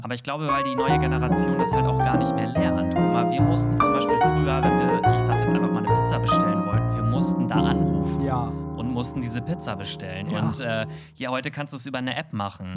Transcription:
0.48 C#5 C#6
0.78 A#4 A#5
0.88 D#2 F#4 F#5
1.29 F3 F#3 C#4 D#4 G#4 G#5
1.59 A#4 A#5
1.71 C2 A4 A5
1.99 G4 G5
2.13 E3 A#3 C4 C#4
2.55 F2 D#4 D#5
2.96 F3 G#3 D#4 F4 F5
3.39 A#1 D3
3.80 G#3 A#3 B3 D4 D5 D6
4.09 A#4 A#5
4.21 D#2 F#4 F#5
4.63 F3 F#3 C#4 D#4 G#4 G#5
4.89 A#4 A#5
5.03 A#1 F#4 F#5
5.32 G#4 G#5
5.47 F3 F#3 C#4 D#4
5.87 A#1 A#4 A#5
6.28 F3 F#3 C#4 D#4 D#5 D#6
6.72 A#1
7.15 F3 F#3 C#4 D#4
7.54 D#2 C#3 F#3 F4

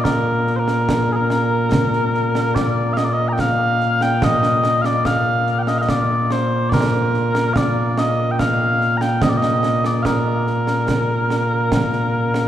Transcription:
Already playing: A#2 A#3
0.04 A#4, concert bass drum, snare
0.47 snare
0.56 A#4 C5
0.68 snare
0.89 concert bass drum, snare
1.12 G#4 A#4
1.30 snare
1.72 concert bass drum, snare
1.93 snare
2.14 snare
2.35 snare
2.55 D5, concert bass drum, snare
2.93 F5, snare
2.97 D#5
3.04 D5
3.13 D#5
3.29 A#5
3.33 G5
3.39 F5, concert bass drum, snare
3.80 snare
4.01 G5, snare
4.22 D#5, concert bass drum, snare
4.43 snare
4.64 snare
4.82 D5 F5, snare
5.05 F5, concert bass drum, snare
5.47 snare
5.59 F5 G5
5.67 D#5, snare
5.78 D#5 F5
5.89 D5, concert bass drum, snare
6.31 C5, snare
6.70 D5, concert bass drum, snare
6.74 A#4
6.93 snare
7.14 snare
7.35 snare
7.53 D5 F5, concert bass drum, snare
7.98 D#5, snare
8.31 G5
8.39 F5, concert bass drum, snare
8.81 snare
8.97 G5 A#5, snare
9.22 D#5, concert bass drum, snare
9.29 D5
9.37 D#5
9.42 snare
9.63 snare
9.84 D5, snare
10.02 A#4 F5, concert bass drum, snare
10.47 snare
10.67 snare
10.88 concert bass drum, snare
11.30 snare
11.72 concert bass drum, snare
11.93 snare
12.34 snare

